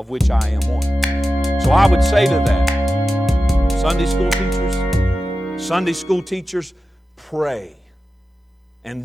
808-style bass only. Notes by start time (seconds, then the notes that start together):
0.21 C#2
1.64 G#2
1.85 C#2
2.16 C#3
2.31 C#2
2.47 C#2
2.88 G#2
3.29 C#2
3.49 F#1
4.93 F#2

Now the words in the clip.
of which I am one. So I would say to that Sunday school teachers, Sunday school teachers, pray and